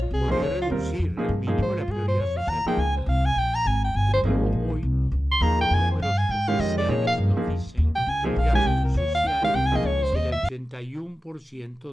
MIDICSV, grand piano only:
0, 0, Header, 1, 2, 480
1, 0, Start_track
1, 0, Tempo, 294406
1, 1627, Time_signature, 4, 2, 24, 8
1, 17100, End_track
2, 0, Start_track
2, 0, Title_t, "Grand piano"
2, 0, Program_c, 0, 0
2, 457, Note_on_c, 0, 53, 64
2, 464, Note_on_c, 0, 58, 59
2, 477, Note_on_c, 0, 63, 60
2, 477, Note_on_c, 0, 68, 72
2, 637, Note_off_c, 0, 53, 0
2, 641, Note_off_c, 0, 58, 0
2, 647, Note_off_c, 0, 63, 0
2, 647, Note_off_c, 0, 68, 0
2, 1156, Note_on_c, 0, 55, 55
2, 1156, Note_on_c, 0, 60, 50
2, 1168, Note_on_c, 0, 65, 50
2, 1168, Note_on_c, 0, 70, 66
2, 1414, Note_off_c, 0, 55, 0
2, 1415, Note_off_c, 0, 60, 0
2, 1420, Note_off_c, 0, 65, 0
2, 1421, Note_off_c, 0, 70, 0
2, 1911, Note_on_c, 0, 53, 61
2, 1923, Note_on_c, 0, 58, 56
2, 1926, Note_on_c, 0, 63, 53
2, 1937, Note_on_c, 0, 68, 71
2, 2084, Note_off_c, 0, 53, 0
2, 2090, Note_off_c, 0, 58, 0
2, 2091, Note_off_c, 0, 63, 0
2, 2097, Note_off_c, 0, 68, 0
2, 2395, Note_on_c, 0, 53, 60
2, 2407, Note_on_c, 0, 58, 58
2, 2409, Note_on_c, 0, 63, 55
2, 2416, Note_on_c, 0, 68, 75
2, 2565, Note_off_c, 0, 53, 0
2, 2572, Note_off_c, 0, 58, 0
2, 2572, Note_off_c, 0, 63, 0
2, 2576, Note_off_c, 0, 68, 0
2, 4345, Note_on_c, 0, 53, 73
2, 4353, Note_on_c, 0, 58, 61
2, 4357, Note_on_c, 0, 63, 64
2, 4363, Note_on_c, 0, 68, 77
2, 4500, Note_off_c, 0, 53, 0
2, 4504, Note_off_c, 0, 58, 0
2, 4506, Note_off_c, 0, 63, 0
2, 4509, Note_off_c, 0, 68, 0
2, 6928, Note_on_c, 0, 58, 55
2, 6929, Note_on_c, 0, 53, 59
2, 6929, Note_on_c, 0, 63, 53
2, 6941, Note_on_c, 0, 68, 67
2, 7629, Note_off_c, 0, 58, 0
2, 7630, Note_off_c, 0, 53, 0
2, 7630, Note_off_c, 0, 63, 0
2, 7636, Note_off_c, 0, 68, 0
2, 8825, Note_on_c, 0, 53, 57
2, 8827, Note_on_c, 0, 58, 54
2, 8844, Note_on_c, 0, 63, 55
2, 8844, Note_on_c, 0, 68, 63
2, 9538, Note_off_c, 0, 53, 0
2, 9539, Note_off_c, 0, 58, 0
2, 9547, Note_off_c, 0, 63, 0
2, 9547, Note_off_c, 0, 68, 0
2, 10563, Note_on_c, 0, 51, 71
2, 10574, Note_on_c, 0, 56, 60
2, 10576, Note_on_c, 0, 61, 62
2, 10581, Note_on_c, 0, 67, 69
2, 11190, Note_off_c, 0, 51, 0
2, 11195, Note_off_c, 0, 56, 0
2, 11196, Note_off_c, 0, 61, 0
2, 11198, Note_off_c, 0, 67, 0
2, 11228, Note_on_c, 0, 53, 60
2, 11228, Note_on_c, 0, 58, 59
2, 11235, Note_on_c, 0, 63, 58
2, 11241, Note_on_c, 0, 68, 68
2, 11940, Note_off_c, 0, 53, 0
2, 11940, Note_off_c, 0, 58, 0
2, 11943, Note_off_c, 0, 63, 0
2, 11946, Note_off_c, 0, 68, 0
2, 12010, Note_on_c, 0, 58, 64
2, 12011, Note_on_c, 0, 53, 68
2, 12019, Note_on_c, 0, 63, 58
2, 12024, Note_on_c, 0, 68, 72
2, 12172, Note_off_c, 0, 53, 0
2, 12172, Note_off_c, 0, 58, 0
2, 12177, Note_off_c, 0, 63, 0
2, 12179, Note_off_c, 0, 68, 0
2, 13436, Note_on_c, 0, 53, 64
2, 13447, Note_on_c, 0, 58, 57
2, 13452, Note_on_c, 0, 63, 55
2, 13463, Note_on_c, 0, 68, 73
2, 13605, Note_off_c, 0, 53, 0
2, 13611, Note_off_c, 0, 58, 0
2, 13614, Note_off_c, 0, 63, 0
2, 13619, Note_off_c, 0, 68, 0
2, 13908, Note_on_c, 0, 51, 73
2, 13919, Note_on_c, 0, 56, 68
2, 13926, Note_on_c, 0, 61, 71
2, 13926, Note_on_c, 0, 67, 86
2, 14082, Note_off_c, 0, 51, 0
2, 14087, Note_off_c, 0, 56, 0
2, 14091, Note_off_c, 0, 61, 0
2, 14091, Note_off_c, 0, 67, 0
2, 15359, Note_on_c, 0, 51, 65
2, 15364, Note_on_c, 0, 56, 63
2, 15369, Note_on_c, 0, 61, 61
2, 15377, Note_on_c, 0, 67, 70
2, 15528, Note_off_c, 0, 51, 0
2, 15530, Note_off_c, 0, 56, 0
2, 15533, Note_off_c, 0, 61, 0
2, 15537, Note_off_c, 0, 67, 0
2, 15845, Note_on_c, 0, 53, 64
2, 15845, Note_on_c, 0, 58, 60
2, 15849, Note_on_c, 0, 63, 55
2, 15865, Note_on_c, 0, 68, 73
2, 16011, Note_off_c, 0, 53, 0
2, 16011, Note_off_c, 0, 58, 0
2, 16013, Note_off_c, 0, 63, 0
2, 16021, Note_off_c, 0, 68, 0
2, 17100, End_track
0, 0, End_of_file